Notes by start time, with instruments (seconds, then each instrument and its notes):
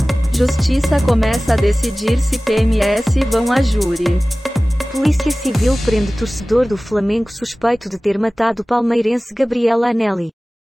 0.09 kick, cross-stick, shaker
0.24 muted conga, shaker
0.34 fm bass D2, shaker
0.48 fm bass D2, cross-stick, muted conga, shaker
0.59 kick, high conga, shaker
0.74 shaker
0.83 fm bass D2, cross-stick, muted conga, high conga, low conga, shaker
0.98 high conga, low conga, shaker
1.08 kick, muted conga, shaker
1.23 fm bass C2, cross-stick, shaker
1.32 muted conga, high conga, low conga, shaker
1.48 fm bass D2, shaker
1.58 kick, cross-stick, shaker
1.73 shaker
1.83 shaker
1.98 shaker
2.08 kick, cross-stick, shaker
2.23 shaker
2.33 shaker
2.47 cross-stick, shaker
2.57 kick, shaker
2.72 shaker
2.82 cross-stick, shaker
2.97 shaker
3.07 kick, shaker
3.21 cross-stick, shaker
3.32 shaker
3.46 shaker
3.56 kick, cross-stick, shaker
3.71 shaker
3.82 shaker
3.96 shaker
4.06 kick, cross-stick, shaker
4.21 shaker
4.31 shaker
4.45 cross-stick, shaker
4.56 kick, shaker
4.70 shaker
4.80 cross-stick, shaker
4.95 shaker
5.05 kick, shaker
5.20 cross-stick, shaker
5.30 shaker
5.45 shaker
5.55 kick, crash, impact